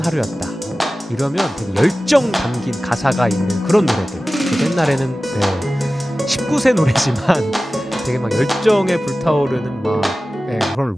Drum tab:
HH |x-----------x-----------x-----------x-----------x-----------x-----------x-----------o-----------|x-----------x---x---x---------------o-----------x-----------x-----------x-----------x-----------|x-----------x-----------x-----------x-----------x-----------x-----------x--x--x--x--x---x---x---|x---x---x---x---x---x---------------o-----------x-----------x-----------x-----------x-----------|
CP |------------------------------------------------x-----------------------------------x-----------|------------x-----------------------------------x-----------------------------------------------|------------------------------------------------x-----------------------------------------------|------------x-----------------------------------x-----------------------------------------------|
SD |------------------------------------------------------------------------------------------------|------------------------------------------------------------------------------------------------|------------------------------------------------------------------------o---o---o---o---o---o---|------------------------------------------------------------------------------------------------|

HH |x-----------x-----------x-----------x-----------x-----------x-----------x-----------o-----------|x-----------x---x---x---------------o-----------x-----------x-----------x-----------x-----------|------------------------------------------------------------------------------------------------|
CP |------------------------------------------------x-----------------------------------x-----------|------------x-----------------------------------x-----------------------------------------------|------------------------------------------------x-----------------------------------x-----------|
SD |------------------------------------------------------------------------------------------------|------------------------------------------------------------------------------------------------|------------------------------------------------------------------------------------------------|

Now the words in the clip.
하루였다. 이러면 되게 열정 담긴 가사가 있는 그런 노래들 그래서 옛날에는 네 19세 노래지만 되게 막 열정에 불타오르는 막 네, 그런